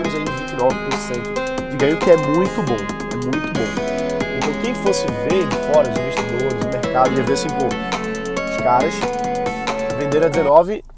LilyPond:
<<
  \new Staff \with { instrumentName = "Soft synth lead" } { \time 4/4 \key cis \minor \tempo 4 = 137 r1 | r1 | r8 e''4. r4 cis''8 dis''8 | r8 e''4. r4 dis''8 cis''8 |
r8 fis''4. r4 dis''8 e''8 | r8 fis''4. cis''2 | }
  \new Staff \with { instrumentName = "Steel-string acoustic guitar" } { \time 4/4 \key cis \minor <gis gis'>8 <bis bis'>4 <gis gis'>8 <gis gis'>4 <bis bis'>4 | <gis gis'>8 <bis bis'>4 <gis gis'>8 <gis gis'>4. <dis' dis''>8 | <gis gis'>8 <b b'>4 <gis gis'>8 <gis gis'>4 <b b'>4 | <gis gis'>8 <b b'>4 <gis gis'>8 <gis gis'>4. <e e'>8 |
<gis gis'>8 <b b'>4 <a a'>8 <a a'>4 <cis' cis''>4 | <gis gis'>8 <b b'>4 <a a'>8 <a a'>4. <fis fis'>8 | }
  \new Staff \with { instrumentName = "Synth keys" } { \time 4/4 \key cis \minor r1 | r1 | <e b cis' gis' cis''>1~ | <e b cis' gis' cis''>1 |
<fis a cis' a' cis''>1~ | <fis a cis' a' cis''>1 | }
  \new Staff \with { instrumentName = "808-style bass" } { \clef bass \time 4/4 \key cis \minor gis,,8 gis,,4 gis,,2 gis,,8 | gis,,8 gis,,8 gis,,8 gis,,8 fis,,8 gis,,4 gis,,8 | cis,8 cis,4 cis,2 cis,8 | cis,8 cis,8 cis,8 cis,4. cis,8 cis,8 |
fis,,8 fis,,4 fis,,2 fis,,8 | fis,,8 fis,,8 fis,,8 fis,,4 fis,,8 fis,,8 fis,,8 | }
  \new DrumStaff \with { instrumentName = "Drums" } \drummode { \time 4/4 <hh bd>16 hh16 <hh bd>16 hh16 hh16 hh16 <hh bd>8 <hc hh>16 hh16 hh16 hh16 hh16 hh16 <hh bd>8 | <hh bd>16 hh16 <hc hh bd>32 hh32 hh32 hh32 hh16 hh16 <hho bd>8 <hh bd>16 hh16 <hh bd>16 <hh bd>16 <hh bd>16 hh16 <hh bd>16 bd16 | <cymc hh bd>16 hh16 <hh bd>16 hh16 hh16 hh16 <hh bd>8 <hc hh>16 hh16 hh16 hh16 hh16 hh16 <hh bd>8 | <hh bd>16 hh16 <hc hh bd>16 hh16 hh16 hh16 <hh bd>8 <hc hh>16 hh16 hh16 hh16 <hh bd>16 hh16 <hh bd>8 |
<hh bd>16 hh16 <hh bd>16 hh16 hh16 hh16 <hh bd>8 <hc hh>16 hh16 hh16 hh16 hh16 hh16 <hh bd>8 | <hh bd>16 hh16 <hc hh bd>32 hh32 hh32 hh32 hh16 hh16 <hho bd>8 <hc hh>16 hh16 <hh bd>16 hh16 <hh bd>16 hh16 <hh bd>8 | }
>>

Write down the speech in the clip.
menos aí uns 29% de ganho, que é muito bom, é muito bom. Então quem fosse ver de fora, os investidores, o mercado, ia ver assim, pô, os caras venderam a 19